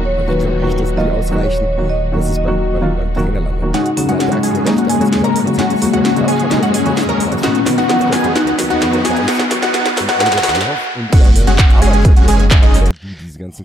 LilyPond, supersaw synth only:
\new Staff \with { instrumentName = "Supersaw synth" } { \time 4/4 \key ges \major \tempo 4 = 130 r1 | r1 | <aes des' ges'>16 r8 <aes des' ges'>8. <aes des' aes'>8. <aes des' ges'>16 <aes des' aes'>8. <aes des' bes'>16 r8 | <aes des' ges'>16 r8 <aes des' ges'>8. <aes des' aes'>8. <aes des' ges'>16 <aes des' aes'>8. <aes des' bes'>16 r8 |
<b dis' fis'>16 r8 <b dis' fis'>8. <b dis' aes'>8 <b dis' fis'>16 r8 <b dis' fis'>8. <b dis' aes'>8 | <b dis' fis'>16 r8 <b dis' fis'>16 <b dis' fis'>16 r8 <b dis' fis'>16 <b dis' fis'>16 r16 <b dis' fis'>16 r4 r16 | <aes des' ges'>16 r8 <aes des' ges'>8. <aes des' aes'>8. <aes des' ges'>16 <aes des' aes'>16 r8 <aes des' ees'>16 r8 | }